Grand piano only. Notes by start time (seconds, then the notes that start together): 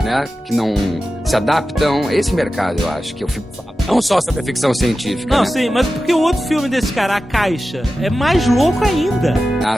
0.00 F#4 F#5
0.76 F#2 C#3 A#3
1.00 F4 F5
1.25 D#4 D#5
1.75 C#4 C#5
2.02 F#2 C#3 A#3
2.26 A#3 A#4
4.30 B2 D#3 F#3
5.04 B3 B4
5.30 D#4 D#5
5.68 C#4 C#5
5.81 D#4 D#5
6.18 F#4 F#5
6.32 B2 D#3 F#3 F#4 F#5
7.34 B2 D#3 F#3
8.34 G#2 B3 G#4 F#5
8.60 B3 G#4 F#5
8.85 B3 G#4 B4
9.11 B3 G#4 F#5
9.35 B3 G#4 B4
9.60 B3 G#4 F#5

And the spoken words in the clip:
né, que não se adaptam. Esse mercado, eu acho, que o filme fala. Não só sobre a ficção científica, Não, né? sim, mas porque o outro filme desse cara, A Caixa, é mais louco ainda. Ah,